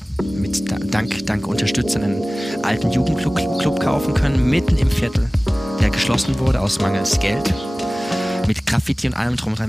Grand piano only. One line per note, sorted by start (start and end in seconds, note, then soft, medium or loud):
0.19 1.52 G3 medium
0.19 1.51 A#3 medium
0.19 1.52 C#4 medium
0.19 1.53 D#4 medium
1.52 1.74 G#3 medium
1.52 1.74 A#3 medium
1.52 1.75 C#4 medium
1.52 1.75 F4 loud
1.83 2.15 G#3 medium
1.83 2.15 A#3 medium
1.83 2.16 C#4 medium
1.83 2.16 F4 medium
2.18 2.49 G#3 medium
2.18 2.49 A#3 medium
2.18 2.50 C#4 medium
2.18 2.50 F4 medium
2.51 2.82 G#3 medium
2.51 2.82 A#3 medium
2.51 2.83 C#4 medium
2.51 2.83 F4 medium
2.83 3.31 F#3 medium
2.83 3.31 A#3 medium
2.83 3.32 C#4 medium
2.83 3.32 F4 medium
3.35 3.48 F#3 medium
3.35 3.48 A#3 medium
3.35 3.49 C#4 medium
3.35 3.50 F4 loud
3.49 3.83 F#3 medium
3.49 3.83 A#3 medium
3.49 3.83 C#4 medium
3.49 3.84 F4 medium
3.83 5.06 G#3 medium
3.83 5.07 A#3 medium
3.83 5.07 C4 medium
3.83 5.07 D#4 loud
5.46 6.79 G3 medium
5.46 6.78 A#3 medium
5.46 6.79 C#4 medium
5.46 6.80 D#4 medium
6.79 7.02 G#3 medium
6.79 7.02 A#3 medium
6.79 7.02 C#4 medium
6.79 7.02 F4 loud
7.11 7.43 G#3 medium
7.11 7.43 A#3 medium
7.11 7.43 C#4 medium
7.11 7.44 F4 medium
7.45 7.76 G#3 medium
7.45 7.77 A#3 medium
7.45 7.77 C#4 medium
7.45 7.77 F4 medium
7.78 8.09 G#3 medium
7.78 8.09 A#3 medium
7.78 8.10 C#4 medium
7.78 8.10 F4 medium
8.10 8.49 F#3 medium
8.10 8.49 A#3 medium
8.10 8.49 C#4 medium
8.10 8.49 F4 medium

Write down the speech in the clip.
mit da- dank, dank Unterstützern einen alten Jugendclub Club kaufen können, mitten im Viertel, der geschlossen wurde aus mangels Geld. Mit Graffiti und allem drum und dran.